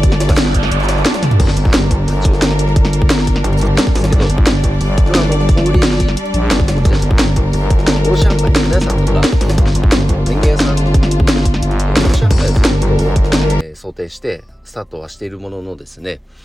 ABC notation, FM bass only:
X:1
M:4/4
L:1/8
Q:1/4=176
K:Gm
V:1 name="FM bass" clef=bass
G,,,4 G,,,2 z2 | z G,,, z2 G,,,4- | G,,,4 z4 | z G,,, z2 G,,,4- |
G,,,4 z B,,, z2 | z G,,, z2 G,,,4- | G,,,4 z4 | z G,,, z2 G,,,4- |
G,,,4 G,,,2 G,,, z | z G,,, z2 G,,,4 |]